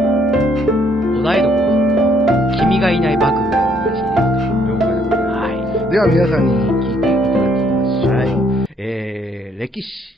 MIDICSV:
0, 0, Header, 1, 2, 480
1, 0, Start_track
1, 0, Tempo, 651466
1, 258, Time_signature, 6, 3, 24, 8
1, 1222, Tempo, 630252
1, 5062, Tempo, 664452
1, 6475, End_track
2, 0, Start_track
2, 0, Title_t, "Felt piano"
2, 0, Program_c, 0, 0
2, 0, Control_c, 0, 64, 127
2, 0, Note_on_c, 0, 38, 40
2, 0, Note_on_c, 0, 57, 31
2, 0, Note_on_c, 0, 60, 39
2, 0, Note_on_c, 0, 65, 40
2, 0, Note_on_c, 0, 72, 55
2, 0, Note_on_c, 0, 74, 64
2, 0, Note_on_c, 0, 76, 77
2, 0, Note_on_c, 0, 77, 58
2, 27, Note_off_c, 0, 60, 0
2, 27, Note_on_c, 0, 60, 31
2, 172, Note_off_c, 0, 57, 0
2, 227, Note_off_c, 0, 38, 0
2, 246, Note_off_c, 0, 72, 0
2, 246, Note_on_c, 0, 72, 70
2, 258, Note_on_c, 0, 38, 40
2, 262, Note_off_c, 0, 74, 0
2, 272, Control_c, 0, 64, 0
2, 277, Note_off_c, 0, 77, 0
2, 279, Note_off_c, 0, 65, 0
2, 279, Note_off_c, 0, 76, 0
2, 394, Control_c, 0, 64, 127
2, 403, Note_off_c, 0, 60, 0
2, 492, Note_off_c, 0, 72, 0
2, 499, Note_on_c, 0, 69, 65
2, 506, Note_on_c, 0, 57, 35
2, 751, Note_on_c, 0, 65, 44
2, 895, Note_off_c, 0, 57, 0
2, 987, Note_on_c, 0, 74, 72
2, 988, Note_off_c, 0, 69, 0
2, 1002, Note_on_c, 0, 60, 38
2, 1133, Note_off_c, 0, 65, 0
2, 1232, Note_on_c, 0, 57, 39
2, 1373, Note_off_c, 0, 60, 0
2, 1449, Note_off_c, 0, 74, 0
2, 1460, Note_on_c, 0, 74, 65
2, 1469, Note_on_c, 0, 60, 32
2, 1608, Note_off_c, 0, 57, 0
2, 1668, Note_off_c, 0, 38, 0
2, 1692, Note_on_c, 0, 77, 73
2, 1699, Note_off_c, 0, 74, 0
2, 1703, Note_off_c, 0, 60, 0
2, 1707, Note_on_c, 0, 36, 43
2, 1713, Control_c, 0, 64, 0
2, 1838, Control_c, 0, 64, 127
2, 1930, Note_on_c, 0, 79, 75
2, 1934, Note_off_c, 0, 77, 0
2, 1938, Note_on_c, 0, 57, 38
2, 2172, Note_on_c, 0, 65, 39
2, 2320, Note_off_c, 0, 57, 0
2, 2400, Note_on_c, 0, 81, 74
2, 2403, Note_on_c, 0, 69, 41
2, 2412, Note_off_c, 0, 79, 0
2, 2556, Note_off_c, 0, 65, 0
2, 2641, Note_on_c, 0, 79, 76
2, 2645, Note_off_c, 0, 81, 0
2, 2646, Note_on_c, 0, 72, 39
2, 2790, Note_off_c, 0, 69, 0
2, 2894, Note_on_c, 0, 69, 36
2, 3031, Note_off_c, 0, 72, 0
2, 3104, Note_off_c, 0, 36, 0
2, 3124, Note_off_c, 0, 79, 0
2, 3131, Note_on_c, 0, 77, 69
2, 3136, Note_on_c, 0, 36, 48
2, 3144, Control_c, 0, 64, 0
2, 3276, Note_off_c, 0, 69, 0
2, 3282, Control_c, 0, 64, 127
2, 3384, Note_on_c, 0, 57, 35
2, 3610, Note_off_c, 0, 77, 0
2, 3619, Note_on_c, 0, 76, 73
2, 3622, Note_on_c, 0, 65, 41
2, 3761, Note_off_c, 0, 57, 0
2, 3852, Note_on_c, 0, 77, 64
2, 3855, Note_off_c, 0, 76, 0
2, 3858, Note_on_c, 0, 69, 38
2, 4001, Note_off_c, 0, 65, 0
2, 4092, Note_on_c, 0, 72, 37
2, 4240, Note_off_c, 0, 69, 0
2, 4334, Note_off_c, 0, 77, 0
2, 4334, Note_on_c, 0, 69, 31
2, 4479, Note_off_c, 0, 72, 0
2, 4548, Note_off_c, 0, 36, 0
2, 4560, Note_on_c, 0, 70, 62
2, 4573, Note_on_c, 0, 36, 45
2, 4576, Note_off_c, 0, 69, 0
2, 4590, Control_c, 0, 64, 0
2, 4698, Control_c, 0, 64, 127
2, 4811, Note_off_c, 0, 70, 0
2, 4813, Note_on_c, 0, 72, 51
2, 4817, Note_on_c, 0, 55, 35
2, 5050, Note_on_c, 0, 64, 40
2, 5203, Note_off_c, 0, 55, 0
2, 5295, Note_off_c, 0, 72, 0
2, 5300, Note_on_c, 0, 60, 35
2, 5300, Note_on_c, 0, 74, 65
2, 5434, Note_off_c, 0, 64, 0
2, 5531, Note_on_c, 0, 72, 63
2, 5536, Note_on_c, 0, 55, 29
2, 5538, Note_off_c, 0, 74, 0
2, 5683, Note_off_c, 0, 60, 0
2, 5781, Note_on_c, 0, 60, 24
2, 5924, Note_off_c, 0, 55, 0
2, 5991, Note_off_c, 0, 36, 0
2, 6018, Note_off_c, 0, 72, 0
2, 6021, Note_on_c, 0, 67, 45
2, 6024, Note_on_c, 0, 36, 37
2, 6034, Control_c, 0, 64, 0
2, 6168, Note_off_c, 0, 60, 0
2, 6168, Control_c, 0, 64, 127
2, 6261, Note_on_c, 0, 55, 29
2, 6475, Note_off_c, 0, 36, 0
2, 6475, Note_off_c, 0, 55, 0
2, 6475, Note_off_c, 0, 67, 0
2, 6475, End_track
0, 0, End_of_file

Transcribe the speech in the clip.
お台所様の、君がいない幕府でお願いしていいですか？了解でございます。はい。では皆さんに聞いていただきましょう。はいえー、歴史